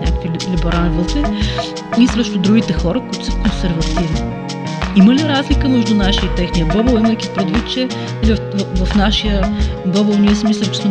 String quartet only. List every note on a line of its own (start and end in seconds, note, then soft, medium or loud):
0.00 2.74 G#4 medium
0.05 8.19 F#3 medium
0.05 2.75 D#4 medium
0.05 2.75 B4 medium
2.76 5.47 C#4 medium
2.76 8.19 D#4 medium
2.76 8.19 A#4 medium
8.23 10.90 F3 medium
8.23 10.90 C#4 medium
8.23 10.90 G#4 medium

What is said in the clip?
някакви либерални възгледи, и срещу другите хора, които са консервативни. Има ли разлика между нашия и техния бъбъл, имайки предвид, че нали, в, в, в нашия бъбъл ние си мислим, че сме